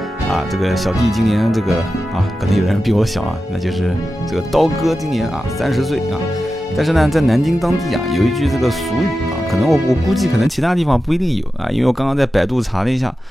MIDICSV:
0, 0, Header, 1, 10, 480
1, 0, Start_track
1, 0, Key_signature, 3, "minor"
1, 0, Tempo, 500000
1, 909, Time_signature, 6, 3, 24, 8
1, 10051, End_track
2, 0, Start_track
2, 0, Title_t, "Violin section"
2, 0, Program_c, 0, 48
2, 194, Note_on_c, 0, 78, 63
2, 415, Note_off_c, 0, 78, 0
2, 435, Note_on_c, 0, 78, 47
2, 511, Note_off_c, 0, 78, 0
2, 666, Note_on_c, 0, 73, 55
2, 743, Note_off_c, 0, 73, 0
2, 907, Note_on_c, 0, 76, 53
2, 1131, Note_off_c, 0, 76, 0
2, 1154, Note_on_c, 0, 76, 38
2, 1231, Note_off_c, 0, 76, 0
2, 1630, Note_on_c, 0, 76, 54
2, 1853, Note_off_c, 0, 76, 0
2, 1865, Note_on_c, 0, 76, 36
2, 1941, Note_off_c, 0, 76, 0
2, 2111, Note_on_c, 0, 71, 40
2, 2188, Note_off_c, 0, 71, 0
2, 2340, Note_on_c, 0, 78, 44
2, 3746, Note_off_c, 0, 78, 0
2, 3783, Note_on_c, 0, 80, 50
2, 5197, Note_off_c, 0, 80, 0
2, 5231, Note_on_c, 0, 78, 51
2, 6641, Note_off_c, 0, 78, 0
2, 6671, Note_on_c, 0, 77, 43
2, 7893, Note_off_c, 0, 77, 0
2, 8112, Note_on_c, 0, 76, 40
2, 8346, Note_off_c, 0, 76, 0
2, 8361, Note_on_c, 0, 76, 41
2, 8585, Note_off_c, 0, 76, 0
2, 8597, Note_on_c, 0, 76, 36
2, 8828, Note_off_c, 0, 76, 0
2, 8842, Note_on_c, 0, 76, 44
2, 9059, Note_off_c, 0, 76, 0
2, 9070, Note_on_c, 0, 76, 42
2, 9297, Note_off_c, 0, 76, 0
2, 9308, Note_on_c, 0, 76, 42
2, 9540, Note_off_c, 0, 76, 0
2, 9551, Note_on_c, 0, 76, 41
2, 9774, Note_off_c, 0, 76, 0
2, 9786, Note_on_c, 0, 76, 48
2, 10020, Note_off_c, 0, 76, 0
2, 10051, End_track
3, 0, Start_track
3, 0, Title_t, "Pipe organ"
3, 0, Program_c, 1, 19
3, 0, Note_on_c, 1, 61, 70
3, 0, Note_on_c, 1, 66, 69
3, 0, Note_on_c, 1, 69, 63
3, 0, Note_on_c, 1, 78, 67
3, 914, Note_off_c, 1, 66, 0
3, 915, Note_off_c, 1, 69, 0
3, 917, Note_off_c, 1, 61, 0
3, 917, Note_on_c, 1, 68, 51
3, 917, Note_on_c, 1, 76, 45
3, 918, Note_off_c, 1, 78, 0
3, 918, Note_on_c, 1, 59, 53
3, 919, Note_on_c, 1, 71, 48
3, 2353, Note_off_c, 1, 59, 0
3, 2353, Note_off_c, 1, 68, 0
3, 2353, Note_off_c, 1, 76, 0
3, 2354, Note_off_c, 1, 71, 0
3, 10051, End_track
4, 0, Start_track
4, 0, Title_t, "Violin section"
4, 0, Program_c, 2, 48
4, 182, Note_on_c, 2, 69, 67
4, 408, Note_off_c, 2, 69, 0
4, 429, Note_on_c, 2, 69, 45
4, 506, Note_off_c, 2, 69, 0
4, 657, Note_on_c, 2, 66, 43
4, 734, Note_off_c, 2, 66, 0
4, 898, Note_on_c, 2, 68, 54
4, 1126, Note_off_c, 2, 68, 0
4, 1146, Note_on_c, 2, 68, 39
4, 1223, Note_off_c, 2, 68, 0
4, 1622, Note_on_c, 2, 68, 53
4, 1848, Note_off_c, 2, 68, 0
4, 1862, Note_on_c, 2, 68, 41
4, 1939, Note_off_c, 2, 68, 0
4, 2093, Note_on_c, 2, 64, 40
4, 2170, Note_off_c, 2, 64, 0
4, 2346, Note_on_c, 2, 69, 47
4, 3749, Note_off_c, 2, 69, 0
4, 3785, Note_on_c, 2, 68, 44
4, 5227, Note_off_c, 2, 68, 0
4, 5239, Note_on_c, 2, 69, 59
4, 7393, Note_on_c, 2, 68, 45
4, 7394, Note_off_c, 2, 69, 0
4, 7919, Note_off_c, 2, 68, 0
4, 8118, Note_on_c, 2, 68, 48
4, 8795, Note_off_c, 2, 68, 0
4, 8834, Note_on_c, 2, 73, 51
4, 9551, Note_off_c, 2, 73, 0
4, 9554, Note_on_c, 2, 71, 48
4, 9791, Note_off_c, 2, 71, 0
4, 9796, Note_on_c, 2, 74, 58
4, 10032, Note_off_c, 2, 74, 0
4, 10051, End_track
5, 0, Start_track
5, 0, Title_t, "French horn section"
5, 0, Program_c, 3, 60
5, 666, Note_on_c, 3, 57, 52
5, 670, Note_on_c, 3, 66, 59
5, 751, Note_off_c, 3, 57, 0
5, 753, Note_off_c, 3, 66, 0
5, 1387, Note_on_c, 3, 64, 44
5, 1388, Note_on_c, 3, 59, 43
5, 1472, Note_off_c, 3, 59, 0
5, 1472, Note_off_c, 3, 64, 0
5, 2097, Note_on_c, 3, 59, 43
5, 2098, Note_on_c, 3, 64, 45
5, 2185, Note_off_c, 3, 59, 0
5, 2185, Note_off_c, 3, 64, 0
5, 2338, Note_on_c, 3, 49, 54
5, 2340, Note_on_c, 3, 69, 50
5, 3746, Note_off_c, 3, 69, 0
5, 3793, Note_on_c, 3, 68, 47
5, 5185, Note_off_c, 3, 49, 0
5, 5202, Note_off_c, 3, 68, 0
5, 5223, Note_on_c, 3, 49, 52
5, 5227, Note_on_c, 3, 69, 51
5, 6668, Note_off_c, 3, 69, 0
5, 6671, Note_on_c, 3, 65, 41
5, 7347, Note_off_c, 3, 49, 0
5, 7376, Note_off_c, 3, 65, 0
5, 7390, Note_on_c, 3, 65, 57
5, 8071, Note_off_c, 3, 65, 0
5, 8119, Note_on_c, 3, 64, 61
5, 9388, Note_off_c, 3, 64, 0
5, 9551, Note_on_c, 3, 59, 57
5, 10051, Note_off_c, 3, 59, 0
5, 10051, End_track
6, 0, Start_track
6, 0, Title_t, "Viola section"
6, 0, Program_c, 4, 48
6, 192, Note_on_c, 4, 61, 64
6, 414, Note_off_c, 4, 61, 0
6, 438, Note_on_c, 4, 61, 41
6, 515, Note_off_c, 4, 61, 0
6, 684, Note_on_c, 4, 61, 42
6, 760, Note_off_c, 4, 61, 0
6, 909, Note_on_c, 4, 59, 57
6, 1132, Note_off_c, 4, 59, 0
6, 1153, Note_on_c, 4, 59, 35
6, 1230, Note_off_c, 4, 59, 0
6, 1632, Note_on_c, 4, 59, 55
6, 1854, Note_off_c, 4, 59, 0
6, 1870, Note_on_c, 4, 59, 36
6, 1947, Note_off_c, 4, 59, 0
6, 2111, Note_on_c, 4, 59, 38
6, 2188, Note_off_c, 4, 59, 0
6, 2352, Note_on_c, 4, 61, 62
6, 2574, Note_off_c, 4, 61, 0
6, 2587, Note_on_c, 4, 61, 37
6, 2663, Note_off_c, 4, 61, 0
6, 2829, Note_on_c, 4, 57, 32
6, 2905, Note_off_c, 4, 57, 0
6, 3069, Note_on_c, 4, 61, 50
6, 3292, Note_off_c, 4, 61, 0
6, 3543, Note_on_c, 4, 57, 34
6, 3620, Note_off_c, 4, 57, 0
6, 3781, Note_on_c, 4, 61, 46
6, 4008, Note_off_c, 4, 61, 0
6, 4026, Note_on_c, 4, 61, 42
6, 4103, Note_off_c, 4, 61, 0
6, 4265, Note_on_c, 4, 56, 35
6, 4342, Note_off_c, 4, 56, 0
6, 4501, Note_on_c, 4, 61, 62
6, 4728, Note_off_c, 4, 61, 0
6, 4987, Note_on_c, 4, 56, 41
6, 5064, Note_off_c, 4, 56, 0
6, 5219, Note_on_c, 4, 61, 57
6, 5447, Note_off_c, 4, 61, 0
6, 5465, Note_on_c, 4, 61, 37
6, 5542, Note_off_c, 4, 61, 0
6, 5711, Note_on_c, 4, 57, 38
6, 5788, Note_off_c, 4, 57, 0
6, 5941, Note_on_c, 4, 61, 64
6, 6168, Note_off_c, 4, 61, 0
6, 6431, Note_on_c, 4, 57, 38
6, 6508, Note_off_c, 4, 57, 0
6, 6667, Note_on_c, 4, 61, 42
6, 6891, Note_off_c, 4, 61, 0
6, 6910, Note_on_c, 4, 61, 38
6, 6987, Note_off_c, 4, 61, 0
6, 7151, Note_on_c, 4, 56, 34
6, 7227, Note_off_c, 4, 56, 0
6, 7389, Note_on_c, 4, 61, 49
6, 7612, Note_off_c, 4, 61, 0
6, 7872, Note_on_c, 4, 56, 44
6, 7948, Note_off_c, 4, 56, 0
6, 8106, Note_on_c, 4, 68, 42
6, 8108, Note_on_c, 4, 59, 46
6, 8343, Note_off_c, 4, 59, 0
6, 8343, Note_off_c, 4, 68, 0
6, 8354, Note_on_c, 4, 68, 43
6, 8357, Note_on_c, 4, 59, 45
6, 8577, Note_off_c, 4, 59, 0
6, 8578, Note_off_c, 4, 68, 0
6, 8589, Note_on_c, 4, 59, 37
6, 8590, Note_on_c, 4, 68, 39
6, 8816, Note_off_c, 4, 59, 0
6, 8818, Note_off_c, 4, 68, 0
6, 8828, Note_on_c, 4, 59, 48
6, 8829, Note_on_c, 4, 68, 49
6, 9052, Note_off_c, 4, 68, 0
6, 9058, Note_off_c, 4, 59, 0
6, 9063, Note_on_c, 4, 68, 42
6, 9069, Note_on_c, 4, 59, 42
6, 9296, Note_off_c, 4, 59, 0
6, 9296, Note_off_c, 4, 68, 0
6, 9307, Note_on_c, 4, 68, 40
6, 9308, Note_on_c, 4, 59, 38
6, 9537, Note_off_c, 4, 59, 0
6, 9537, Note_off_c, 4, 68, 0
6, 9548, Note_on_c, 4, 68, 44
6, 9549, Note_on_c, 4, 59, 44
6, 9773, Note_off_c, 4, 59, 0
6, 9779, Note_off_c, 4, 68, 0
6, 9785, Note_on_c, 4, 59, 45
6, 9791, Note_on_c, 4, 68, 42
6, 10021, Note_off_c, 4, 68, 0
6, 10022, Note_off_c, 4, 59, 0
6, 10051, End_track
7, 0, Start_track
7, 0, Title_t, "Trombone section"
7, 0, Program_c, 5, 61
7, 667, Note_on_c, 5, 49, 50
7, 671, Note_on_c, 5, 54, 56
7, 752, Note_off_c, 5, 49, 0
7, 754, Note_off_c, 5, 54, 0
7, 1375, Note_on_c, 5, 52, 49
7, 1375, Note_on_c, 5, 56, 49
7, 1463, Note_off_c, 5, 52, 0
7, 1464, Note_off_c, 5, 56, 0
7, 2099, Note_on_c, 5, 52, 47
7, 2102, Note_on_c, 5, 56, 49
7, 2186, Note_off_c, 5, 52, 0
7, 2188, Note_off_c, 5, 56, 0
7, 10051, End_track
8, 0, Start_track
8, 0, Title_t, "Cello section"
8, 0, Program_c, 6, 48
8, 191, Note_on_c, 6, 42, 58
8, 268, Note_off_c, 6, 42, 0
8, 432, Note_on_c, 6, 42, 48
8, 508, Note_off_c, 6, 42, 0
8, 672, Note_on_c, 6, 42, 46
8, 749, Note_off_c, 6, 42, 0
8, 907, Note_on_c, 6, 42, 53
8, 983, Note_off_c, 6, 42, 0
8, 1152, Note_on_c, 6, 42, 39
8, 1229, Note_off_c, 6, 42, 0
8, 1627, Note_on_c, 6, 42, 57
8, 1704, Note_off_c, 6, 42, 0
8, 1870, Note_on_c, 6, 42, 41
8, 1946, Note_off_c, 6, 42, 0
8, 2109, Note_on_c, 6, 42, 43
8, 2186, Note_off_c, 6, 42, 0
8, 2347, Note_on_c, 6, 42, 65
8, 2571, Note_off_c, 6, 42, 0
8, 2585, Note_on_c, 6, 42, 30
8, 2662, Note_off_c, 6, 42, 0
8, 2830, Note_on_c, 6, 42, 32
8, 2907, Note_off_c, 6, 42, 0
8, 3070, Note_on_c, 6, 42, 44
8, 3147, Note_off_c, 6, 42, 0
8, 3547, Note_on_c, 6, 42, 39
8, 3624, Note_off_c, 6, 42, 0
8, 3789, Note_on_c, 6, 40, 56
8, 3866, Note_off_c, 6, 40, 0
8, 4029, Note_on_c, 6, 40, 36
8, 4106, Note_off_c, 6, 40, 0
8, 4274, Note_on_c, 6, 40, 39
8, 4350, Note_off_c, 6, 40, 0
8, 4505, Note_on_c, 6, 40, 59
8, 4581, Note_off_c, 6, 40, 0
8, 4990, Note_on_c, 6, 40, 47
8, 5067, Note_off_c, 6, 40, 0
8, 5230, Note_on_c, 6, 42, 58
8, 5306, Note_off_c, 6, 42, 0
8, 5469, Note_on_c, 6, 42, 42
8, 5545, Note_off_c, 6, 42, 0
8, 5705, Note_on_c, 6, 42, 43
8, 5782, Note_off_c, 6, 42, 0
8, 5945, Note_on_c, 6, 42, 54
8, 6022, Note_off_c, 6, 42, 0
8, 6428, Note_on_c, 6, 42, 38
8, 6505, Note_off_c, 6, 42, 0
8, 6670, Note_on_c, 6, 37, 52
8, 6747, Note_off_c, 6, 37, 0
8, 6912, Note_on_c, 6, 37, 32
8, 6989, Note_off_c, 6, 37, 0
8, 7154, Note_on_c, 6, 37, 34
8, 7231, Note_off_c, 6, 37, 0
8, 7393, Note_on_c, 6, 37, 51
8, 7394, Note_on_c, 6, 65, 59
8, 7470, Note_off_c, 6, 37, 0
8, 7873, Note_on_c, 6, 37, 36
8, 7950, Note_off_c, 6, 37, 0
8, 8073, Note_off_c, 6, 65, 0
8, 8114, Note_on_c, 6, 64, 70
8, 9551, Note_on_c, 6, 59, 58
8, 9552, Note_off_c, 6, 64, 0
8, 10051, Note_off_c, 6, 59, 0
8, 10051, End_track
9, 0, Start_track
9, 0, Title_t, "Double bass section"
9, 0, Program_c, 7, 48
9, 188, Note_on_c, 7, 30, 68
9, 265, Note_off_c, 7, 30, 0
9, 426, Note_on_c, 7, 30, 47
9, 503, Note_off_c, 7, 30, 0
9, 667, Note_on_c, 7, 30, 40
9, 744, Note_off_c, 7, 30, 0
9, 906, Note_on_c, 7, 30, 59
9, 983, Note_off_c, 7, 30, 0
9, 1150, Note_on_c, 7, 30, 40
9, 1227, Note_off_c, 7, 30, 0
9, 1629, Note_on_c, 7, 30, 54
9, 1706, Note_off_c, 7, 30, 0
9, 1868, Note_on_c, 7, 30, 37
9, 1945, Note_off_c, 7, 30, 0
9, 2102, Note_on_c, 7, 30, 37
9, 2178, Note_off_c, 7, 30, 0
9, 2342, Note_on_c, 7, 30, 64
9, 2569, Note_off_c, 7, 30, 0
9, 2582, Note_on_c, 7, 30, 33
9, 2659, Note_off_c, 7, 30, 0
9, 2822, Note_on_c, 7, 30, 32
9, 2899, Note_off_c, 7, 30, 0
9, 3066, Note_on_c, 7, 30, 45
9, 3142, Note_off_c, 7, 30, 0
9, 3552, Note_on_c, 7, 30, 37
9, 3629, Note_off_c, 7, 30, 0
9, 3786, Note_on_c, 7, 28, 58
9, 3863, Note_off_c, 7, 28, 0
9, 4022, Note_on_c, 7, 28, 40
9, 4099, Note_off_c, 7, 28, 0
9, 4266, Note_on_c, 7, 28, 39
9, 4342, Note_off_c, 7, 28, 0
9, 4508, Note_on_c, 7, 28, 60
9, 4584, Note_off_c, 7, 28, 0
9, 4992, Note_on_c, 7, 28, 43
9, 5069, Note_off_c, 7, 28, 0
9, 5240, Note_on_c, 7, 30, 66
9, 5317, Note_off_c, 7, 30, 0
9, 5473, Note_on_c, 7, 30, 42
9, 5550, Note_off_c, 7, 30, 0
9, 5712, Note_on_c, 7, 30, 39
9, 5789, Note_off_c, 7, 30, 0
9, 5949, Note_on_c, 7, 30, 63
9, 6026, Note_off_c, 7, 30, 0
9, 6432, Note_on_c, 7, 30, 33
9, 6509, Note_off_c, 7, 30, 0
9, 6672, Note_on_c, 7, 37, 52
9, 6749, Note_off_c, 7, 37, 0
9, 6901, Note_on_c, 7, 37, 36
9, 6978, Note_off_c, 7, 37, 0
9, 7150, Note_on_c, 7, 37, 33
9, 7226, Note_off_c, 7, 37, 0
9, 7385, Note_on_c, 7, 37, 49
9, 7462, Note_off_c, 7, 37, 0
9, 7877, Note_on_c, 7, 37, 32
9, 7954, Note_off_c, 7, 37, 0
9, 8115, Note_on_c, 7, 40, 51
9, 8192, Note_off_c, 7, 40, 0
9, 8343, Note_on_c, 7, 40, 46
9, 8419, Note_off_c, 7, 40, 0
9, 8591, Note_on_c, 7, 40, 44
9, 8668, Note_off_c, 7, 40, 0
9, 8828, Note_on_c, 7, 40, 45
9, 8905, Note_off_c, 7, 40, 0
9, 9065, Note_on_c, 7, 40, 43
9, 9142, Note_off_c, 7, 40, 0
9, 9310, Note_on_c, 7, 40, 44
9, 9387, Note_off_c, 7, 40, 0
9, 9550, Note_on_c, 7, 40, 55
9, 9627, Note_off_c, 7, 40, 0
9, 9786, Note_on_c, 7, 40, 47
9, 9863, Note_off_c, 7, 40, 0
9, 10051, End_track
10, 0, Start_track
10, 0, Title_t, "Taiko and cinematic ensemble drums"
10, 194, Note_on_c, 9, 41, 73
10, 290, Note_off_c, 9, 41, 0
10, 907, Note_on_c, 9, 41, 95
10, 1003, Note_off_c, 9, 41, 0
10, 1626, Note_on_c, 9, 47, 64
10, 1722, Note_off_c, 9, 47, 0
10, 1867, Note_on_c, 9, 48, 76
10, 1963, Note_off_c, 9, 48, 0
10, 2105, Note_on_c, 9, 43, 73
10, 2201, Note_off_c, 9, 43, 0
10, 2346, Note_on_c, 9, 41, 46
10, 2442, Note_off_c, 9, 41, 0
10, 3432, Note_on_c, 9, 41, 29
10, 3528, Note_off_c, 9, 41, 0
10, 5235, Note_on_c, 9, 41, 59
10, 5331, Note_off_c, 9, 41, 0
10, 6676, Note_on_c, 9, 41, 80
10, 6772, Note_off_c, 9, 41, 0
10, 7395, Note_on_c, 9, 48, 61
10, 7491, Note_off_c, 9, 48, 0
10, 7636, Note_on_c, 9, 48, 65
10, 7732, Note_off_c, 9, 48, 0
10, 7875, Note_on_c, 9, 43, 77
10, 7971, Note_off_c, 9, 43, 0
10, 8113, Note_on_c, 9, 41, 89
10, 8209, Note_off_c, 9, 41, 0
10, 8833, Note_on_c, 9, 41, 68
10, 8929, Note_off_c, 9, 41, 0
10, 9553, Note_on_c, 9, 41, 89
10, 9649, Note_off_c, 9, 41, 0
10, 10051, End_track
0, 0, End_of_file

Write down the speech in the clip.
啊。这个小弟今年这个啊，可能有的人比我小啊，那就是这个刀哥今年啊三十岁啊。但是呢，在南京当地啊，有一句这个俗语啊，可能我我估计可能其他地方不一定有啊，因为我刚刚在百度查了一下，